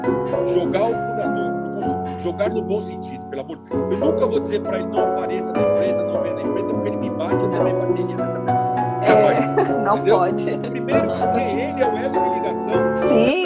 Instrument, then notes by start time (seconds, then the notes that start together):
felt piano
0.04 C#2 F#4 B4
0.33 F4 C#5
0.64 C#2
0.91 F5
1.22 F3 G#3 C#4 F5
1.82 F#2 A4 F#5
2.46 F#3 A3
3.71 F#2 G#4 B4
4.02 A3 G#4 A4 C#5
4.35 C#4
4.65 A3 E5
4.96 F#4 A4 C#5 F#5
5.26 A3
5.55 G#2 G#4 B4 D5
5.85 B3
6.14 G#3 C#5
6.43 B3 D4 G#4 B4
6.72 G#2
7.01 B3
7.31 B2 D4 F#4 B4
7.60 B3 F#4 C#5
7.89 F#3
8.18 B3 E5
8.48 B2 F#5
8.76 B3 G#5
9.07 C#3 A4 C#5 F#5
9.36 C#4 E5
9.67 C#3 G#4 C#5 F5
9.98 F4
10.30 G#3
10.61 F4
10.91 F#2 A4 C#5 E5
11.21 A3 A4 C#5 F#5
11.53 C#4
11.83 A3 G#5
12.14 F#4 C#5 F#5 A5
12.44 A3
12.72 D2 F#4 A4 C5
13.02 D3 F#4 A4 D5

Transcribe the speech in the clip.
jogar o fundador, jogar no bom sentido, pelo amor. Eu nunca vou dizer para ele não apareça na empresa, não venha na empresa, porque ele me bate, eu não. também bateria nessa pessoa. É, não entendeu? pode. Primeiro, uhum. porque ele é o elo de ligação. Sim.